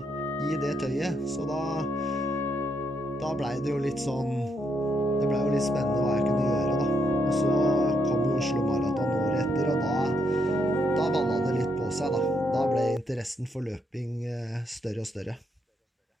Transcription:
X:1
M:4/4
L:1/16
Q:1/4=55
K:Db
V:1 name="Cornet"
e3 z d8- d2 z2 | d16 | B12- B3 z |]
V:2 name="French horn section"
F12- F2 z2 | A4 F12 | E4 G8 B2 A2 |]
V:3 name="Euphonium"
A,12 B,4 | A,8 E6 D2 | C2 B,3 G, A, C B,3 z C4 |]
V:4 name="Trombone" clef=bass
D,12- D,2 z2 | F,16 | E,12- E,3 z |]
V:5 name="Tuba" clef=bass
D,,12- D,,2 z2 | D,,16 | G,,,12- G,,,3 z |]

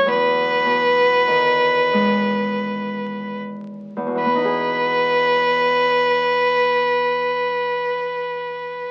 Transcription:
X:1
M:3/4
L:1/8
Q:1/4=38
K:E
V:1 name="Fiddle"
B4- B z | B6 |]
V:2 name="Harp" clef=bass
E,, B,, D, G,3 | [E,,B,,E,B,DG]6 |]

